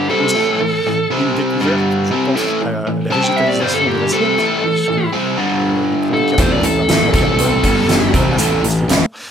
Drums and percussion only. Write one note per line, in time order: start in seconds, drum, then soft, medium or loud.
6.38 kick loud
6.38 closed hi-hat medium
6.63 closed hi-hat medium
6.89 snare loud
6.89 closed hi-hat medium
7.14 kick loud
7.14 closed hi-hat medium
7.39 closed hi-hat medium
7.64 kick medium
7.64 closed hi-hat medium
7.89 snare loud
7.89 closed hi-hat medium
8.14 kick medium
8.14 closed hi-hat medium
8.39 closed hi-hat medium
8.64 closed hi-hat medium
8.89 snare loud
8.89 closed hi-hat medium